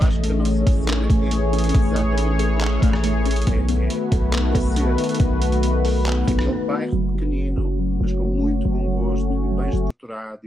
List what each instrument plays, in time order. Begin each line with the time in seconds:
Already playing: analog synth pad A3 C#4
0.02 808-style bass A1, analog synth pad E3 G#4 C#5, synth pluck A3, kick, closed hi-hat
0.23 synth pluck A3, closed hi-hat
0.45 closed hi-hat
0.67 808-style bass A1, synth pluck G#4, kick, closed hi-hat
0.88 synth pluck A3, clap, closed hi-hat
1.10 808-style bass A1, synth pluck A3, kick, closed hi-hat
1.31 synth pluck A3, closed hi-hat
1.53 synth pluck C#4, closed hi-hat
1.58 closed hi-hat
1.64 closed hi-hat
1.69 closed hi-hat
1.75 808-style bass A1, synth pluck A3, kick, closed hi-hat
1.96 synth pluck A3, closed hi-hat
2.18 closed hi-hat
2.39 synth pluck G#4, closed hi-hat
2.61 synth pluck A3, clap, closed hi-hat
2.82 808-style bass A1, synth pluck A3, kick, closed hi-hat
2.93 cross-stick
3.04 synth pluck A3, closed hi-hat
3.25 synth pluck C#4, closed hi-hat
3.31 closed hi-hat
3.36 closed hi-hat
3.42 closed hi-hat
3.47 808-style bass B1, analog synth pad D#3 A3 B3 F#4 B4, synth pluck B3, kick, closed hi-hat
3.69 synth pluck B3, closed hi-hat
3.90 closed hi-hat
4.12 808-style bass B1, synth pluck A4, kick, closed hi-hat
4.33 synth pluck B3, clap, closed hi-hat
4.55 808-style bass B1, synth pluck B3, kick, closed hi-hat
4.76 synth pluck B3, closed hi-hat
4.98 synth pluck D#4, closed hi-hat
5.04 closed hi-hat
5.09 closed hi-hat
5.14 closed hi-hat
5.20 808-style bass B1, synth pluck B3, kick, closed hi-hat
5.41 synth pluck B3, closed hi-hat
5.52 closed hi-hat
5.63 closed hi-hat
5.85 synth pluck A4, open hi-hat
6.06 synth pluck B3, clap, closed hi-hat
6.28 808-style bass B1, synth pluck B3, kick, closed hi-hat
6.39 cross-stick
6.49 synth pluck B3
6.71 synth pluck D#4
6.92 808-style bass F#1, synth pluck F#3, analog synth pad A3 C#4 F#4 C#5
7.14 synth pluck F#3
7.57 808-style bass F#1, synth pluck C#4
7.79 synth pluck F#3
8.00 808-style bass F#1, synth pluck F#3
8.22 synth pluck F#3
8.43 synth pluck A3
8.65 808-style bass F#1, synth pluck F#3
8.87 synth pluck F#3
9.30 synth pluck C#4
9.51 synth pluck F#3
9.73 808-style bass F#1, synth pluck F#3